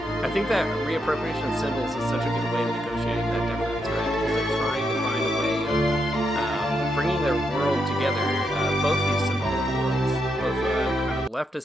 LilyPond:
<<
  \new Staff \with { instrumentName = "Violin section" } { \time 4/4 \key f \major \tempo 4 = 64 c'''4 a''4 bes''4. r8 | a''8 cis'''8 d'''4 c'''8 bes''8 a''4 | b''8 c'''8 d'''4 bes''8 a''8 g''4 | }
  \new Staff \with { instrumentName = "Violin section" } { \time 4/4 \key f \major <ees' ees''>16 <f' f''>16 <ees' ees''>16 <f' f''>16 <ees' ees''>16 <f' f''>16 <ees' ees''>16 <f' f''>16 <bes' d''>16 <f' f''>16 <bes' d''>16 <f' f''>16 <bes' d''>16 <f' f''>16 <bes' d''>16 <f' f''>16 | <cis'' e''>16 <a' cis''>16 <cis'' e''>16 <a' cis''>16 <cis'' e''>16 <a' cis''>16 <cis'' e''>16 <a' cis''>16 <f' d''>16 <a' f''>16 <f' d''>16 <a' f''>16 <f' d''>16 <a' f''>16 <f' d''>16 <a' f''>16 | <b' d''>16 <g' b'>16 <b' d''>16 <g' b'>16 <b' d''>16 <g' b'>16 <b' d''>16 <g' b'>16 <e' c''>16 <g' e''>16 <e' c''>16 <g' e''>16 <e' c''>16 <g' e''>16 <e' c''>16 <g' e''>16 | }
  \new Staff \with { instrumentName = "Cello section" } { \time 4/4 \key f \major a'4 g'8 f'8 d'8 f'4. | a'4 g'8 e'8 f'2 | g'2 g'4 a'8 g'8 | }
  \new Staff \with { instrumentName = "Viola section" } { \time 4/4 \key f \major <a f'>16 <c' ees'>16 <a f'>16 <c' ees'>16 <a f'>16 <c' ees'>16 <a f'>16 <c' ees'>16 <bes f'>16 <d' bes'>16 <bes f'>16 <d' bes'>16 <bes f'>16 <d' bes'>16 <bes f'>16 <d' bes'>16 | <e' g'>16 <cis' e'>16 <e' g'>16 <cis' e'>16 <e' g'>16 <cis' e'>16 <e' g'>16 <cis' e'>16 <a f'>16 d'16 <a f'>16 d'16 <a f'>16 d'16 <a f'>16 d'16 | <d' f'>16 <b d'>16 <d' f'>16 <b d'>16 <d' f'>16 <b d'>16 <d' f'>16 <b d'>16 <g e'>16 <c' g'>16 <g e'>16 <c' g'>16 <g e'>16 <c' g'>16 <g e'>16 <c' g'>16 | }
  \new Staff \with { instrumentName = "Double bass section" } { \clef bass \time 4/4 \key f \major a,,4 a,,4 bes,,4 bes,,4 | a,,4 a,,4 d,4 d,4 | g,,4 g,,4 c,4 c,4 | }
>>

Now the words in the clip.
I think that reappropriation of symbols is such a good way of negotiating that difference, right? Because they're trying to find a way of um, bringing their world together, uh, both these symbolic worlds, both a kind of leftist